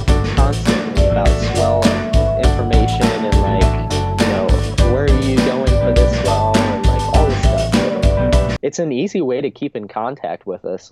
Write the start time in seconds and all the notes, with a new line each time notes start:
Already playing: D3
0.06 G1 G2 F#3 A3 D4 F#4 A4 D5, kick, closed hi-hat, tambourine
0.23 snare
0.37 A1 D4 F#4 A4 C5, kick, closed hi-hat
0.52 closed hi-hat
0.66 A3 D4 F#4 A4 D5, snare, clap, closed hi-hat, tambourine
0.95 F#1 D4 F#4 A4 D5 E5, kick, closed hi-hat, tambourine
1.10 A1 A3 D4 F#4 A4
1.24 A1 D4 F#4 A4 E5, kick, closed hi-hat, tambourine
1.41 snare
1.49 F#5
1.54 F#1 D4 F#4 A4 D5 E5, closed hi-hat, tambourine
1.83 A3 D4 F#4 A4 D5, snare, clap, closed hi-hat, tambourine
2.13 G#1 D4 F#4 A4 B4 E5, kick, closed hi-hat, tambourine
2.43 G1 G2 D4 E4 F#4 A4 D5 F#5, kick, closed hi-hat, tambourine
2.72 A1 D4 F#4 A4 D5, kick, closed hi-hat, tambourine
2.88 closed hi-hat
3.01 A3 D4 F#4 A4 E5 A5, snare, clap, closed hi-hat, tambourine
3.31 F#1 D4 F#4 A4 D5, kick, closed hi-hat, tambourine
3.44 A1 A3 D4 F#4 A4
3.61 A1 D4 F#4 A4 E5, kick, closed hi-hat, tambourine
3.90 F#1 D4 F#4 A4 D5, closed hi-hat, tambourine
4.18 A3 D4 F#4 A4 D5, snare, clap, closed hi-hat, tambourine
4.48 G#1 D4 F#4 A4 D5, kick, open hi-hat, tambourine
4.63 closed hi-hat
4.78 G1 G2 G3 B3 D4 G4 B4 D5, kick, closed hi-hat, tambourine
5.08 A1 D4 G4 B4 D5, kick, closed hi-hat, tambourine
5.22 closed hi-hat
5.36 B3 D4 G4 B4 D5, snare, clap, closed hi-hat, tambourine
5.66 G1 D4 G4 B4 D5, kick, closed hi-hat, tambourine
5.81 B1 B3 D4 G4 B4
5.96 B1 D4 G4 B4 D5, kick, closed hi-hat, tambourine
6.11 snare
6.25 G1 D4 G4 B4 E5 A5, closed hi-hat, tambourine
6.54 B3 D4 G4 B4 D5, snare, clap, closed hi-hat, tambourine
6.84 G#1 D4 G4 B4 D5, kick, closed hi-hat, tambourine
6.99 closed hi-hat
7.13 G1 G2 D4 F#4 G4 B4 E5 G5, kick, closed hi-hat, tambourine
7.29 snare
7.43 A1 D4 G4 B4 E5, kick, closed hi-hat, tambourine
7.58 closed hi-hat
7.72 B3 D4 G4 B4 D5, snare, clap, closed hi-hat, tambourine
8.02 G1 D4 G4 B4 D5 E5, kick, closed hi-hat, tambourine
8.17 B1 B3 D4 G4 B4
8.32 B1 D4 G4 B4 E5, kick, closed hi-hat
8.48 snare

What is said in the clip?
constantly about swell information and like you know where are you going for this swell and like all this stuff. So it's an easy way to keep in contact with us.